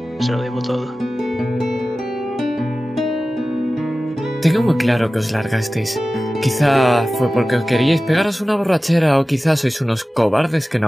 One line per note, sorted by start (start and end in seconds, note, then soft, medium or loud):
0.00 0.19 E2 medium
0.00 0.99 B3 soft
0.00 1.98 B4 medium
0.20 1.38 B2 medium
1.00 1.78 B3 medium
1.19 1.58 A4 medium
1.39 2.56 B2 medium
1.60 1.98 A4 medium
1.79 2.38 B3 soft
1.99 2.38 G4 medium
2.39 2.98 D4 medium
2.57 3.77 B2 medium
2.97 4.56 D#4 loud
3.37 4.91 B3 soft
3.77 4.16 D#3 medium
4.17 4.56 C#3 medium
4.17 5.95 B4 medium
4.56 4.96 B2 medium
4.95 6.13 A2 medium
5.36 5.75 G4 soft
5.76 6.74 G4 medium
5.96 6.34 A4 medium
6.14 7.32 A2 medium
6.35 7.13 A4 medium
6.75 7.94 G4 medium
6.95 8.13 C#4 soft
7.13 7.72 E4 medium
7.33 8.25 A2 medium
7.74 8.25 E4 medium
8.14 8.25 C#4 soft